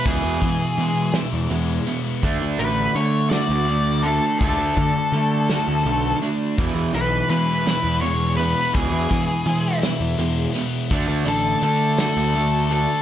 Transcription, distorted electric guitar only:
X:1
M:6/8
L:1/8
Q:3/8=55
K:Emix
V:1 name="Distorted electric guitar" clef=bass
[E,,B,,E,] [E,,B,,] [E,,B,,] [E,,B,,] [E,,B,,] [E,,B,,] | [D,A,D] [D,A,] [D,A,] [D,A,] [D,A,] [D,A,] | [D,A,D] [D,A,] [D,A,] [D,A,] [D,A,] [D,A,] | [E,,B,,E,] [E,,B,,] [E,,B,,] [E,,B,,] [E,,B,,] [E,,B,,] |
[E,,B,,E,] [E,,B,,] [E,,B,,] [E,,B,,] [E,,B,,] [E,,B,,] | [D,A,D] [D,A,] [D,A,] [D,A,] [D,A,] [D,A,] |]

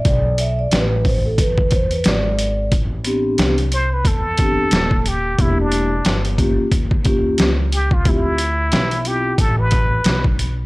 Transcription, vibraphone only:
X:1
M:4/4
L:1/16
Q:"Swing 16ths" 1/4=90
K:Am
V:1 name="Vibraphone"
d2 e d B2 c A B2 c B d4 | z2 [B,CDG]2 z6 [B,CDG]2 z4 | [_B,DEG]2 z4 [B,^CFG]2 z2 [^A,C^EG]2 z4 | [CEFG]2 z4 [CEFG]2 z8 |]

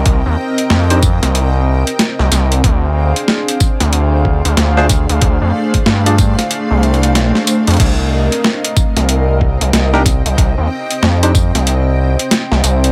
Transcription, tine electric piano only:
X:1
M:4/4
L:1/16
Q:"Swing 16ths" 1/4=93
K:Cm
V:1 name="Tine electric piano"
z4 z [DEGc] z8 z2 | z12 z [DFAc] z2 | z4 z [DFAd] z8 z2 | z12 z [DEGB] z2 |
z4 z [DEGc] z8 z2 |]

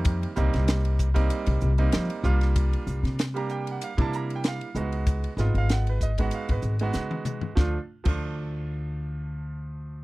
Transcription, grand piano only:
X:1
M:4/4
L:1/16
Q:"Swing 16ths" 1/4=96
K:Dphr
V:1 name="Grand piano"
=e2 z12 z2 | z4 z b g ^f =f a b g f4 | z3 f ^f =B ^d f =f B z6 | z16 |]
V:2 name="Grand piano"
[E,G,B,C]2 [G,B,CE]4 z [G,B,CE]4 [G,B,CE]3 [G,B,DF]2- | [G,B,DF]4 z [G,B,DG]4 [G,B,D=E]4 z [^G,=B,^D^F]2- | [^G,=B,^D^F]2 [G,B,D=F]4 z [G,B,D^F]4 [G,B,DF]4 z | [F,A,DF] z2 [F,A,DF]12- [F,A,DF] |]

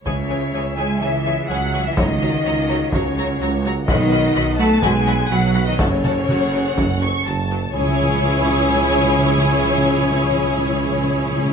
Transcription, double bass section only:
X:1
M:4/4
L:1/8
Q:1/4=125
K:C#m
V:1 name="Double bass section" clef=bass
C,,2 C,,2 C,,2 C,,2 | C,,2 C,,2 C,,2 C,,2 | B,,,2 B,,,2 B,,,2 B,,,2 | F,,,2 F,,,2 F,,,2 F,,,2 |
C,,8- | C,,8 |]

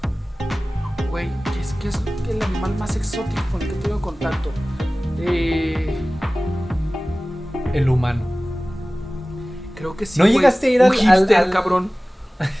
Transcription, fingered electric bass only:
X:1
M:4/4
L:1/16
Q:1/4=126
K:Fm
V:1 name="Fingered electric bass" clef=bass
A,,,2 z A,,, z2 A,,,2 z2 C,,2 z G,,, _G,,, =G,,, | z2 A,,,2 z2 A,,,2 A,,2 z A,,, z B,,, C,, =B,,, | C,,2 z C,, z2 C,,2 z2 E,,2 z C,, E,, =D,, | E,,2 E,,2 z2 F,,2 E,2 z E,, z4 |
F,,,16- | F,,,16 |]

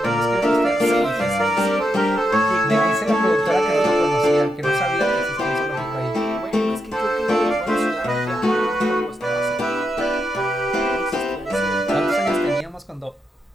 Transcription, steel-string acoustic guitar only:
X:1
M:3/4
L:1/8
Q:"Swing" 1/4=157
K:Dm
V:1 name="Steel-string acoustic guitar"
B,,2 [B,DFA] z [B,DFA] z | G,,2 [G,CDG] z [G,CDG] z | A,,2 [A,^CEA] z [A,CEA] z | D,2 [CDFA] z [CDFA] z |
[K:C] C,2 [B,CEG] z [B,CEG] z | C,2 [A,CEG] z [A,CEG] z | D,2 [A,CDF] z [A,CDF] z | B,,2 [A,B,^D^F] z [A,B,DF] z |
B,,2 [B,DEG] z [B,DEG] z | C,2 [B,CEG] z [B,CEG] z | G,,2 [B,DFG] z [B,DFG] z |]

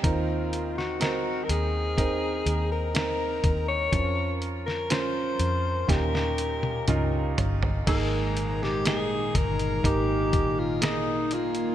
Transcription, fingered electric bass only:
X:1
M:4/4
L:1/8
Q:1/4=61
K:Ebdor
V:1 name="Fingered electric bass" clef=bass
E,,3 E,,2 E,,2 E,, | F,,3 F,, E,,2 D,, =G,,, | [K:Ab] A,,,3 G,,, A,,,4 |]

